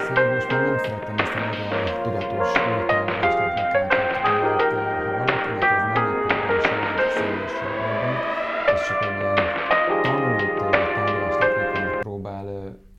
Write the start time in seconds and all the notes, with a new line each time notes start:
Already playing: F1 D#3 F3 G3 A#3 D#4 G4 A#4
0.16 F1 C5, closed hi-hat
0.49 C3 G#3 C4 D#4 G#4 A#4, kick, closed hi-hat
0.84 kick, closed hi-hat
1.02 F1, kick
1.18 snare, closed hi-hat
1.38 snare
1.53 F1, kick, open hi-hat
1.70 F3 F4 A#4 C#5, snare
1.87 C#3 F3 F4, closed hi-hat
2.21 closed hi-hat
2.37 F3 F4 A#4
2.41 C#5
2.55 snare, closed hi-hat
2.89 D#5, closed hi-hat
3.08 snare
3.22 F1 F3 G#3 C4 F4 G4 G#4 F5 G5, kick, closed hi-hat, riser
3.57 closed hi-hat
3.75 F1 C#5, kick
3.90 C5, snare, closed hi-hat
4.11 snare
4.24 F1 G#4, snare, closed hi-hat
4.42 F3 D#4 G4 A#4
4.59 D#3 G3 A#3 A#4, closed hi-hat
4.94 F1
5.28 snare, closed hi-hat
5.62 F1 G4, closed hi-hat
5.95 C3 G#3 C4 D#4 G#4 A#4, kick, closed hi-hat
6.29 snare, closed hi-hat
6.48 F1 A#4, snare
6.64 snare, closed hi-hat
6.83 snare
6.98 C2 C5, kick, open hi-hat
7.15 C3 A#3 D#4 E4 G#4, snare
7.33 G#3 E4
8.68 F1 D#3 G#3 F4 D5, kick, closed hi-hat
9.03 closed hi-hat
9.21 F1, kick
9.37 snare, closed hi-hat
9.56 snare
9.71 D#1 D#5, snare, closed hi-hat
9.87 F3 D#4 G4
9.91 G#4
10.05 closed hi-hat
10.39 F1, kick, closed hi-hat
10.57 kick
10.73 D5, snare, closed hi-hat
11.07 C2, closed hi-hat
11.41 C5, kick, closed hi-hat
11.76 kick, closed hi-hat
11.94 F1, kick